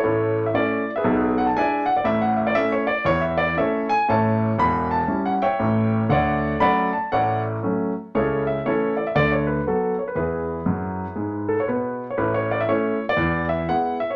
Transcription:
Already playing: E4 A4 C#5
0.04 A1 A2
0.46 E5
0.54 A3 C#4 E4 D5
0.96 G#4 B4 E5
1.04 B1 B2
1.38 F#5
1.46 A5
1.56 G#3 D4 E4 D5 E5 G#5
1.86 F#5
1.97 D5
2.04 A1 A2 E5
2.21 F#5
2.37 E5
2.47 D5
2.55 A3 C#4 E4 E5
2.72 C#5
2.87 D5
3.05 E2 E3 C#5
3.21 E5
3.38 D5
3.57 A3 C#4 E4 A4 C#5 E5
3.89 G#5
4.08 A1 A2 C#5 E5 A5
4.58 E1 E2 B5
4.91 A5
5.08 G3 C#4 E4
5.25 F#5
5.42 C#5 E5 G5
5.59 A1 A2
6.09 D2 D3 C#5 D5 F#5
6.60 F#3 A3 C#4 D5 F#5 B5
6.93 A5
7.12 A1 A2 C#5 D5 F#5
7.63 F#3 A3 C#4
8.15 C#2 C#3 E4 A4 C#5
8.47 E5
8.66 E3 A3 C#4 E4 A4 C#5
8.97 D5
9.07 E5
9.15 D2 D3 D5
9.32 C#5
9.47 B4
9.67 F#3 B3 F#4 A4
9.99 C#5
10.08 B4
10.15 E2 E3 E4 G#4 B4
10.66 F#2 F#3
11.16 G#2 G#3
11.48 A4
11.60 C#5
11.68 B2 B3 B4
12.10 C#5
12.18 A1 A2 B4
12.34 C#5
12.51 D5
12.61 E5
12.68 A3 C#4 E4 C#5
13.09 D5
13.16 E2 E3
13.49 E5
13.68 G#3 B3 E4 F#5
14.00 E5
14.10 C#5

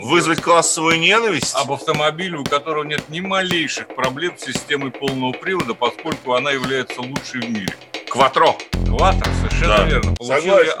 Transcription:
0.38 kick, closed hi-hat
0.51 closed hi-hat
0.64 closed hi-hat
0.77 closed hi-hat
0.90 kick, closed hi-hat
1.03 closed hi-hat
1.16 closed hi-hat
1.29 closed hi-hat
1.42 kick, closed hi-hat
1.55 closed hi-hat
1.68 closed hi-hat
1.81 closed hi-hat
1.94 kick, closed hi-hat
2.07 closed hi-hat
2.20 closed hi-hat
2.33 closed hi-hat
2.46 kick, closed hi-hat
2.60 closed hi-hat
2.73 closed hi-hat
2.86 closed hi-hat
2.98 kick, closed hi-hat
3.12 closed hi-hat
3.25 closed hi-hat
3.38 closed hi-hat
3.51 kick, closed hi-hat
3.64 closed hi-hat
3.77 closed hi-hat
3.90 closed hi-hat
4.03 kick, closed hi-hat
4.16 closed hi-hat
4.29 closed hi-hat
4.42 closed hi-hat
4.55 kick, closed hi-hat
4.68 closed hi-hat
4.81 closed hi-hat
4.94 closed hi-hat
5.07 kick, closed hi-hat
5.20 closed hi-hat
5.33 closed hi-hat
5.46 closed hi-hat
5.60 kick, closed hi-hat
5.73 closed hi-hat
5.86 closed hi-hat
5.99 closed hi-hat
6.12 kick, closed hi-hat
6.25 closed hi-hat
6.38 closed hi-hat
6.51 closed hi-hat
6.64 kick, closed hi-hat
6.77 closed hi-hat
6.90 closed hi-hat
7.03 closed hi-hat
7.16 kick, closed hi-hat
7.29 closed hi-hat
7.42 closed hi-hat
7.55 closed hi-hat
7.68 kick, closed hi-hat
7.81 closed hi-hat
7.94 closed hi-hat
8.07 closed hi-hat
8.20 kick, closed hi-hat
8.33 closed hi-hat
8.47 closed hi-hat
8.60 closed hi-hat
8.73 F1, kick, closed hi-hat
8.86 closed hi-hat
8.99 F1, closed hi-hat
9.12 closed hi-hat
9.25 F1, kick, clap, closed hi-hat
9.38 closed hi-hat
9.51 F1, closed hi-hat
9.64 closed hi-hat
9.77 F1, kick, closed hi-hat
9.90 closed hi-hat
10.03 F1, closed hi-hat

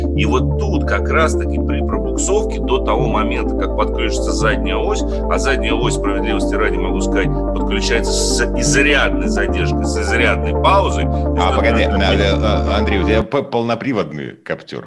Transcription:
Already playing: D2 D3 A3 D4 F4 A4 C5 D5 F5
0.04 D4, closed hi-hat, high conga
0.16 D3
0.27 D4
0.39 D3, closed hi-hat, cowbell, high conga
0.51 A4, closed hi-hat
0.63 G4
0.75 D4, high conga
0.86 D5, closed hi-hat
0.98 A4, closed hi-hat
1.10 A4
1.22 A4, high conga
1.34 F4, closed hi-hat
1.45 D4, closed hi-hat
1.57 D4, high conga
1.69 D4
1.81 F4, closed hi-hat
1.93 A1 C4 E4 G4 A4 C5 E5, closed hi-hat, high conga
2.05 G4
2.16 D4
2.28 D5, closed hi-hat, cowbell, high conga
2.40 A4, closed hi-hat
2.52 A4
2.63 G4, high conga
2.75 D5, closed hi-hat
2.87 D4, closed hi-hat
2.99 D3
3.11 D4, high conga
3.23 D4, closed hi-hat
3.34 A4, closed hi-hat
3.46 G4, high conga
3.58 D4
3.70 D5, closed hi-hat
3.82 A4, closed hi-hat, high conga
3.93 A4
4.05 G4
4.17 D5, closed hi-hat, cowbell, high conga
4.29 D4, closed hi-hat
4.41 D3
4.52 D4, high conga
4.64 D4, closed hi-hat
4.76 A4, closed hi-hat
4.88 G4
5.00 D4, high conga
5.12 D5, closed hi-hat
5.23 A4, closed hi-hat
5.35 A4, high conga
5.47 G4
5.59 D5, closed hi-hat
5.71 G1 G3 D4 F4 G4 A#4 D5, closed hi-hat, high conga
5.82 D3
5.94 D4
6.06 D4, closed hi-hat, cowbell, high conga
6.18 A4, closed hi-hat
6.30 G4
6.41 D4, high conga
6.53 D5, closed hi-hat
6.65 A4, closed hi-hat
6.77 A4
6.89 G4, high conga
7.01 D5, closed hi-hat
7.12 D4, closed hi-hat
7.24 D3, high conga
7.36 D4
7.48 D4, closed hi-hat
7.59 A4 E5, closed hi-hat, high conga
7.71 G4
7.83 D4
7.95 D5, closed hi-hat, cowbell, high conga
8.07 A4, closed hi-hat
8.19 A4
8.30 G4, high conga
8.42 D5, closed hi-hat
8.54 D4, closed hi-hat
8.66 D3
8.78 D4, high conga
8.90 D4, closed hi-hat
9.01 D5, closed hi-hat
9.13 D4, high conga
9.25 A3
9.37 F4, closed hi-hat
9.48 D2 D3 A3 C4 D4 F4 A4 C5 D5 F5, closed hi-hat, high conga
9.60 D3
9.72 D4
9.84 D4, closed hi-hat, cowbell, high conga
9.96 A4, closed hi-hat
10.08 G4
10.19 D4, high conga
10.31 D5, closed hi-hat
10.43 A4, closed hi-hat
10.55 A4
10.67 G4, high conga
10.78 D5, closed hi-hat
10.90 D4, closed hi-hat
11.02 D3, high conga
11.14 D4
11.26 D4, closed hi-hat
11.37 A4, closed hi-hat, high conga
11.49 G4
11.61 D4
11.73 D5, closed hi-hat, cowbell, high conga
11.85 A4, closed hi-hat
11.97 A4
12.08 G4, high conga
12.20 D5, closed hi-hat
12.32 D4, closed hi-hat
12.44 D3
12.56 D4, high conga
12.67 D4, closed hi-hat
12.79 A4, closed hi-hat
12.91 G4, high conga
13.03 D4
13.15 D5, closed hi-hat

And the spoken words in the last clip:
И вот тут как раз-таки при пробуксовке до того момента, как подключится задняя ось, а задняя ось, справедливости ради, могу сказать, подключается с изрядной задержкой, с изрядной паузой. А, погоди, такие... Андрей, у тебя полноприводный каптюр.